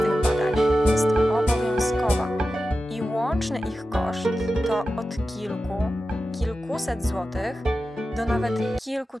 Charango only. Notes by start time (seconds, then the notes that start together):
0.10 B4 D5 B5
0.25 A4 D5 F#5
0.56 A4 D5 F#5
0.70 D5 F#5
0.87 A4 D5 F#5
1.17 A4 D5 F#5
1.34 D5 F#5
1.47 B4 D5 F#5
1.79 B4 D5 F#5
1.94 D5 F#5
2.10 B4 D5 F#5
2.38 B4 D5 F#5
2.54 D5 F#5
3.93 F#4 C#5
4.25 F#4 A#4
4.40 A#4
4.48 A#4
4.56 A#4
4.63 A#4
4.71 A#4
7.65 A4 D5 F#5
7.96 A4 D5 F#5
8.12 D5 F#5
8.27 A4 D5 F#5
8.58 A4 D5 F#5
8.74 F#5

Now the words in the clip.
tych badań jest obowiązkowa i łączny ich koszt to od kilku, kilkuset złotych do nawet kilku